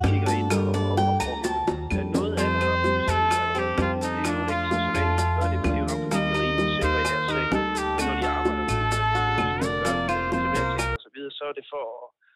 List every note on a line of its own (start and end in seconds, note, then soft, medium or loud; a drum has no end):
0.03 1.14 G2 loud
0.03 0.26 D3 soft
0.03 0.27 A3 medium
0.03 0.26 D4 medium
0.03 0.26 F#4 medium
0.03 0.27 G4 medium
0.03 high bongo medium
0.03 low bongo medium
0.03 maracas soft
0.26 0.51 A3 medium
0.26 0.50 D4 medium
0.26 0.50 F#4 medium
0.26 0.50 A4 medium
0.26 maracas medium
0.50 0.73 D3 medium
0.50 0.74 G3 medium
0.50 0.73 A#3 medium
0.50 0.73 D4 medium
0.50 0.72 A4 medium
0.50 0.73 A#4 medium
0.50 high bongo medium
0.50 claves medium
0.50 maracas medium
0.74 0.97 G3 medium
0.74 0.97 A#3 medium
0.74 0.97 D4 medium
0.74 0.97 A4 medium
0.74 0.97 D5 loud
0.74 maracas soft
0.97 1.43 G3 medium
0.97 1.43 A#3 soft
0.97 1.43 D4 medium
0.97 1.44 A4 medium
0.97 1.20 G5 loud
0.97 high bongo medium
0.97 maracas soft
1.20 1.64 D2 medium
1.20 1.43 A#5 loud
1.20 high bongo soft
1.20 claves medium
1.20 maracas medium
1.44 2.10 A5 medium
1.44 muted nylon-string guitar stroke medium
1.44 high bongo medium
1.44 maracas medium
1.68 1.90 D#2 medium
1.68 high bongo medium
1.68 maracas soft
1.90 3.02 F2 loud
1.90 2.13 G3 soft
1.90 2.13 A#3 medium
1.90 2.13 D4 medium
1.90 2.12 A4 medium
1.90 claves medium
1.90 maracas soft
2.13 2.36 G3 medium
2.13 2.37 A#3 medium
2.13 2.37 D4 medium
2.13 2.36 A4 medium
2.13 low bongo loud
2.13 maracas medium
2.36 2.60 F3 medium
2.36 2.60 G3 medium
2.36 2.61 A3 medium
2.36 2.60 C4 medium
2.36 2.60 G4 medium
2.36 3.11 C5 loud
2.36 high bongo medium
2.36 maracas medium
2.61 2.83 G3 soft
2.61 3.06 C4 medium
2.61 2.84 C4 soft
2.61 2.84 G4 soft
2.61 claves medium
2.61 maracas soft
2.84 3.07 F3 medium
2.84 3.07 G3 medium
2.84 3.07 C4 medium
2.84 3.07 G4 medium
2.84 high bongo medium
2.84 maracas soft
3.07 3.74 F2 medium
3.07 3.31 G3 soft
3.07 3.53 A3 medium
3.07 3.31 C4 soft
3.07 3.31 G4 soft
3.07 3.60 A4 loud
3.07 maracas medium
3.31 muted nylon-string guitar stroke medium
3.31 high bongo medium
3.31 claves medium
3.31 maracas medium
3.54 3.77 G3 soft
3.54 4.00 C4 medium
3.54 3.78 C4 soft
3.54 3.77 G4 medium
3.54 maracas soft
3.59 3.80 G4 loud
3.77 4.88 F2 medium
3.77 4.23 F3 medium
3.77 4.24 G3 medium
3.77 4.24 C4 medium
3.77 4.24 G4 medium
3.77 high bongo medium
3.77 low bongo medium
3.77 maracas soft
3.82 3.91 F4 medium
4.01 4.28 D#4 medium
4.01 4.47 A4 medium
4.01 maracas medium
4.24 4.47 F3 medium
4.24 4.47 A3 medium
4.24 4.47 D4 medium
4.24 4.49 D4 loud
4.24 4.46 F4 medium
4.24 high bongo medium
4.24 claves medium
4.24 maracas medium
4.48 4.70 A3 soft
4.48 4.71 D4 soft
4.48 4.70 F4 soft
4.48 4.94 F4 medium
4.48 5.85 F4 loud
4.48 high bongo soft
4.48 maracas soft
4.70 4.93 F3 medium
4.70 4.94 A3 medium
4.70 4.94 D4 medium
4.70 4.93 F4 medium
4.70 high bongo medium
4.70 maracas soft
4.94 5.61 F2 medium
4.94 5.40 A3 medium
4.94 5.18 A3 soft
4.94 5.18 D4 medium
4.94 5.17 F4 soft
4.94 high bongo soft
4.94 claves medium
4.94 maracas medium
5.18 muted nylon-string guitar stroke medium
5.18 high bongo medium
5.18 maracas medium
5.41 5.64 A3 soft
5.41 5.64 D4 soft
5.41 5.64 F4 medium
5.41 5.87 F4 medium
5.41 high bongo soft
5.41 maracas soft
5.64 6.75 D#2 medium
5.64 6.11 F3 medium
5.64 6.11 A3 medium
5.64 6.12 D4 medium
5.64 6.12 F4 medium
5.64 high bongo medium
5.64 low bongo medium
5.64 claves medium
5.64 maracas soft
5.88 6.11 A#4 medium
5.88 maracas medium
6.11 6.34 D#3 medium
6.11 6.34 G3 medium
6.11 6.34 A#3 medium
6.11 6.34 D#4 medium
6.11 6.33 G4 medium
6.11 6.79 D#5 loud
6.11 high bongo medium
6.11 maracas medium
6.34 6.57 A#3 soft
6.34 6.80 D#4 medium
6.34 6.57 D#4 soft
6.34 6.57 G4 medium
6.34 claves medium
6.34 maracas soft
6.57 6.80 D#3 medium
6.57 6.80 G3 medium
6.57 6.81 A#3 medium
6.57 6.81 D#4 medium
6.57 6.80 G4 medium
6.57 high bongo medium
6.57 maracas soft
6.81 7.48 D#2 medium
6.81 7.27 A#3 medium
6.81 7.04 A#3 soft
6.81 7.04 D#4 soft
6.81 7.04 G4 medium
6.81 7.33 C5 loud
6.81 maracas medium
7.04 muted nylon-string guitar stroke medium
7.04 high bongo medium
7.04 claves medium
7.04 maracas medium
7.28 7.51 A#3 soft
7.28 7.74 D#4 medium
7.28 7.51 D#4 soft
7.28 7.51 G4 soft
7.28 7.53 A#4 loud
7.28 maracas soft
7.51 8.62 D2 medium
7.51 7.97 G3 medium
7.51 7.98 A#3 medium
7.51 7.98 D#4 medium
7.51 7.98 G4 medium
7.51 7.79 A4 medium
7.51 high bongo medium
7.51 low bongo medium
7.51 maracas soft
7.75 8.00 G4 medium
7.75 8.20 A4 medium
7.75 maracas medium
7.98 8.21 D3 medium
7.98 8.21 A3 medium
7.98 8.21 D4 medium
7.98 8.21 F#4 medium
7.98 high bongo medium
7.98 claves medium
7.98 maracas medium
8.22 8.43 A3 soft
8.22 8.44 D4 soft
8.22 8.44 F#4 soft
8.22 8.67 F#4 medium
8.22 9.65 A4 loud
8.22 high bongo soft
8.22 maracas soft
8.44 8.67 D3 medium
8.44 8.67 A3 medium
8.44 8.67 D4 medium
8.44 8.66 F#4 medium
8.44 high bongo medium
8.44 maracas soft
8.67 9.34 A1 medium
8.67 9.14 A3 medium
8.67 8.91 A3 soft
8.67 8.91 D4 soft
8.67 8.90 F#4 soft
8.67 high bongo soft
8.67 claves medium
8.67 maracas medium
8.91 muted nylon-string guitar stroke medium
8.91 high bongo medium
8.91 maracas medium
9.15 9.38 A3 soft
9.15 9.38 D4 soft
9.15 9.38 F#4 soft
9.15 9.60 F#4 medium
9.15 high bongo soft
9.15 maracas soft
9.38 10.49 F1 medium
9.38 9.84 D3 medium
9.38 9.85 A3 medium
9.38 9.85 D4 medium
9.38 9.85 F#4 medium
9.38 high bongo medium
9.38 claves medium
9.38 maracas soft
9.61 9.84 A#4 medium
9.61 10.10 D5 loud
9.61 low bongo medium
9.61 maracas medium
9.85 10.08 F3 medium
9.85 10.08 A#3 medium
9.85 10.08 C4 medium
9.85 10.07 F4 medium
9.85 high bongo medium
9.85 maracas medium
10.08 10.32 A#3 soft
10.08 10.31 C4 soft
10.08 10.31 F4 medium
10.08 10.54 F4 medium
10.08 10.32 C5 medium
10.08 claves medium
10.08 maracas soft
10.32 10.54 F3 medium
10.32 10.55 A#3 medium
10.32 10.55 C4 medium
10.32 10.55 F4 medium
10.32 10.76 C5 medium
10.32 high bongo medium
10.32 maracas soft
10.55 10.96 C2 medium
10.55 10.96 A#3 medium
10.55 10.77 A#3 soft
10.55 10.78 C4 soft
10.55 10.78 F4 medium
10.55 maracas medium
10.78 10.96 A#4 medium
10.78 muted nylon-string guitar stroke medium
10.78 high bongo medium
10.78 claves medium
10.78 maracas medium